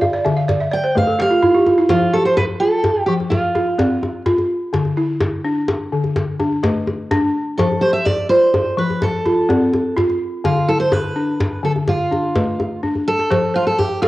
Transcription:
0.00 0.25 F4 medium
0.00 0.21 D5 medium
0.00 0.12 E5 medium
0.00 0.24 F5 medium
0.00 djembe bass medium
0.13 0.35 D5 medium
0.25 0.72 D3 medium
0.25 0.47 E5 medium
0.25 djembe slap soft
0.25 djembe tone medium
0.37 0.59 F5 medium
0.48 0.70 D5 medium
0.48 djembe slap medium
0.48 djembe bass medium
0.60 0.82 E5 medium
0.72 0.94 D5 medium
0.72 0.95 G5 medium
0.84 1.06 C5 medium
0.84 djembe slap soft
0.95 1.43 A3 medium
0.95 1.18 B4 soft
0.95 1.20 F5 medium
0.95 djembe slap soft
0.95 djembe tone medium
0.95 djembe bass medium
1.07 1.29 A4 medium
1.19 1.41 G4 medium
1.19 1.87 F5 medium
1.19 djembe slap medium
1.30 1.41 F4 medium
1.42 1.65 E4 medium
1.42 1.65 F4 medium
1.42 djembe slap soft
1.42 djembe bass medium
1.54 1.77 G4 medium
1.66 1.88 F4 medium
1.66 djembe slap soft
1.66 djembe tone medium
1.78 2.00 E4 medium
1.78 djembe slap soft
1.89 2.37 F3 medium
1.89 2.14 F4 medium
1.89 djembe slap medium
1.89 djembe bass medium
2.02 djembe tone medium
2.13 2.84 G4 medium
2.13 2.25 A4 medium
2.13 djembe slap soft
2.25 2.36 C5 medium
2.37 2.43 B4 loud
2.37 djembe slap medium
2.37 djembe tone medium
2.37 djembe bass medium
2.60 3.08 F4 medium
2.60 3.06 A4 medium
2.84 djembe slap medium
2.84 djembe bass medium
3.06 3.55 F3 medium
3.06 3.13 G4 medium
3.20 djembe tone medium
3.30 4.22 F4 medium
3.30 djembe slap medium
3.30 djembe bass medium
3.55 4.25 F4 medium
3.55 djembe tone medium
3.78 4.26 C4 medium
3.78 4.50 D5 soft
3.78 djembe slap medium
3.78 djembe bass medium
4.03 djembe slap soft
4.03 djembe tone medium
4.26 4.74 F4 medium
4.26 djembe slap medium
4.26 djembe bass medium
4.38 djembe tone medium
4.73 5.21 D3 medium
4.73 djembe slap medium
4.73 djembe bass medium
4.85 djembe tone soft
4.97 5.69 E4 medium
4.97 djembe slap soft
5.21 djembe slap medium
5.21 djembe tone medium
5.21 djembe bass medium
5.45 5.92 D4 medium
5.68 djembe slap medium
5.68 djembe tone medium
5.92 6.40 D3 medium
6.04 djembe tone soft
6.16 djembe slap medium
6.16 djembe bass medium
6.40 7.10 D4 medium
6.40 djembe tone medium
6.63 7.11 A3 medium
6.63 7.35 B4 soft
6.63 djembe slap medium
6.63 djembe bass medium
6.87 djembe slap soft
6.87 djembe tone medium
7.11 7.59 D4 medium
7.11 djembe slap medium
7.11 djembe bass medium
7.58 8.06 F3 medium
7.58 7.83 A4 medium
7.58 djembe slap medium
7.58 djembe bass medium
7.72 djembe tone medium
7.81 8.54 G4 medium
7.81 7.93 C5 loud
7.81 djembe slap soft
7.93 8.05 E5 loud
8.05 8.29 D5 loud
8.05 djembe slap medium
8.05 djembe tone medium
8.05 djembe bass medium
8.29 8.78 F4 medium
8.29 8.74 C5 medium
8.54 djembe slap medium
8.54 djembe tone medium
8.54 djembe bass medium
8.77 9.25 F3 medium
8.77 9.03 B4 medium
8.90 djembe tone medium
9.02 9.94 A4 medium
9.02 djembe slap medium
9.02 djembe bass medium
9.26 9.95 F4 medium
9.26 djembe tone medium
9.49 9.97 C4 medium
9.49 10.21 D5 soft
9.49 djembe slap medium
9.49 djembe bass medium
9.73 djembe slap soft
9.73 djembe tone medium
9.96 10.44 F4 medium
9.96 djembe slap medium
9.96 djembe bass medium
10.10 djembe tone medium
10.44 10.92 D3 medium
10.44 10.69 F4 medium
10.44 djembe slap medium
10.44 djembe bass medium
10.57 djembe tone soft
10.68 11.40 E4 medium
10.68 10.79 A4 medium
10.80 10.93 C5 medium
10.80 djembe slap soft
10.92 11.64 B4 loud
10.92 djembe slap medium
10.92 djembe tone medium
10.92 djembe bass medium
11.05 djembe slap soft
11.16 11.64 D4 medium
11.29 djembe slap soft
11.40 djembe slap medium
11.40 djembe tone medium
11.40 djembe bass medium
11.63 12.11 D3 medium
11.63 11.71 A4 medium
11.76 djembe slap soft
11.76 djembe tone soft
11.87 12.79 F4 medium
11.87 djembe slap medium
11.87 djembe bass medium
12.11 12.82 D4 medium
12.11 djembe tone medium
12.24 djembe slap soft
12.35 12.83 A3 medium
12.35 13.07 B4 soft
12.35 djembe slap medium
12.35 djembe bass medium
12.60 djembe slap soft
12.60 djembe tone medium
12.83 13.31 D4 medium
12.83 djembe bass soft
12.95 djembe bass soft
13.08 13.55 A4 loud
13.08 djembe slap soft
13.19 djembe slap soft
13.30 13.78 F3 medium
13.30 13.53 C5 medium
13.30 djembe slap medium
13.30 djembe bass medium
13.54 13.66 F4 loud
13.54 14.07 C5 medium
13.67 13.78 A4 medium
13.78 14.02 G4 loud
13.78 djembe tone medium
13.78 djembe bass medium
14.02 14.07 F4 medium
14.02 14.07 A4 medium
14.02 djembe slap medium

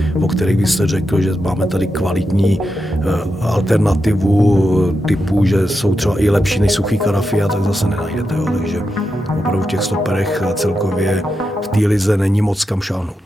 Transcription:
0.15 0.21 D#3 loud
0.32 0.42 F#2 medium
0.48 0.63 A#2 loud
0.64 0.74 F#3 loud
0.81 0.90 D#3 medium
0.97 1.07 D#2 medium
1.13 1.19 D#3 loud
1.29 1.39 F#2 medium
1.45 1.60 A#2 medium
1.62 1.72 F#3 loud
1.78 1.88 D#3 medium
1.94 2.04 D#2 loud
2.11 2.17 D#3 loud
2.27 2.37 F#2 medium
2.44 2.58 A#2 loud
2.60 2.70 F#3 loud
2.76 2.86 D#3 medium
2.92 3.02 D#2 loud
3.09 3.15 D#3 loud
3.25 3.35 F#2 medium
3.41 3.56 A#2 loud
3.58 3.68 F#3 medium
3.74 3.84 D#3 medium
3.90 4.00 D#2 loud
4.07 4.13 D#3 loud
4.23 4.33 F#2 medium
4.39 4.54 A#2 loud
4.56 4.66 F#3 medium
4.72 4.82 D#3 medium
4.89 4.98 D#2 loud
5.04 5.10 D#3 loud
5.21 5.31 F#2 medium
5.37 5.52 A#2 loud
5.53 5.59 D#2 medium
5.70 5.84 C#3 medium
5.86 6.01 A#2 loud
6.02 6.12 D#2 loud
6.18 6.28 D#2 loud
6.35 6.41 D#3 loud
6.51 6.61 B3 loud
6.67 6.77 G#3 medium
6.84 6.94 G#2 loud
7.00 7.06 G#3 loud
7.17 7.26 B2 medium
7.33 7.48 D#3 medium
7.49 7.59 B3 loud
7.66 7.75 G#3 medium
7.82 7.92 G#2 medium
7.98 8.04 G#3 loud
8.14 8.24 B2 medium
8.31 8.46 D#3 loud
8.47 8.57 B3 loud
8.64 8.73 G#3 medium
8.80 8.90 G#2 loud
8.97 9.02 G#3 loud
9.13 9.22 B2 medium
9.29 9.43 D#3 loud
9.45 9.55 B3 loud
9.62 9.71 G#3 medium
9.78 9.87 G#2 loud
9.94 10.00 G#3 loud
10.10 10.20 B2 medium
10.27 10.41 D#3 loud
10.43 10.53 B3 medium
10.59 10.69 G#3 medium
10.75 10.85 G#2 loud
10.92 10.97 G#3 loud
11.08 11.18 B2 medium
11.24 11.39 D#3 loud
11.40 11.50 B3 loud
11.57 11.67 G#3 medium
11.73 11.81 G#2 loud

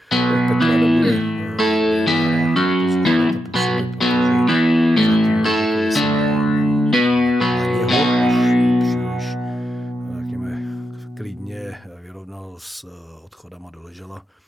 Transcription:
0.11 0.59 B2 medium
0.11 0.59 F#3 medium
0.11 0.59 B3 loud
0.61 1.08 E3 medium
0.61 1.10 B3 medium
0.61 1.10 E4 loud
1.08 1.57 A2 medium
1.08 1.57 E3 loud
1.08 1.58 A3 loud
1.59 2.06 A3 medium
1.59 2.06 E4 medium
1.59 2.07 A4 medium
2.07 2.55 E3 medium
2.07 2.55 B3 medium
2.07 2.55 E4 loud
2.56 3.04 F#3 medium
2.56 3.04 C#4 medium
2.56 3.04 F#4 medium
3.05 3.28 E3 loud
3.05 3.29 B3 loud
3.05 3.29 E4 loud
3.29 3.48 B2 medium
3.29 3.48 F#3 medium
3.54 3.77 B2 medium
3.54 3.78 F#3 loud
3.54 3.78 B3 medium
3.78 3.97 B2 medium
3.78 3.98 F#3 medium
4.01 4.48 B2 medium
4.01 4.48 F#3 medium
4.01 4.48 B3 loud
4.48 4.96 E3 medium
4.48 4.97 B3 loud
4.48 4.97 E4 medium
4.96 5.45 A2 loud
4.96 5.45 E3 loud
4.96 5.44 A3 loud
5.45 5.94 A3 medium
5.45 5.94 E4 medium
5.45 5.94 A4 loud
5.95 6.92 D3 medium
5.95 6.92 A3 medium
5.95 6.92 D4 medium
6.93 7.40 B3 loud
6.93 7.41 F#4 loud
6.93 7.41 B4 loud
7.40 7.87 B2 medium
7.40 7.88 F#3 loud
7.40 7.89 B3 medium
7.89 11.69 B2 medium
7.89 11.70 F#3 medium
7.89 11.71 B3 loud
7.89 11.72 D#4 loud
7.93 11.73 F#4 loud

